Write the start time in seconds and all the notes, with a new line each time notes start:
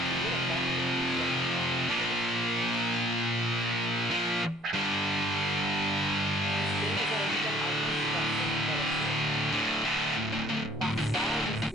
Already playing: F2 C3 F3
1.88 A#2 F3 A#3
4.11 A#2 F3 A#3
4.74 G2 D3 G3
6.97 G2 D3 G3
7.29 D2 A2 D3
9.52 D2 A2 D3
9.84 D2 A2 D3
10.17 D2 A2
10.32 D2 A2
10.49 D2 A2
10.81 D2 A2
10.98 D2 A2
11.14 D2 A2 D3
11.46 D2 A2
11.62 D2 A2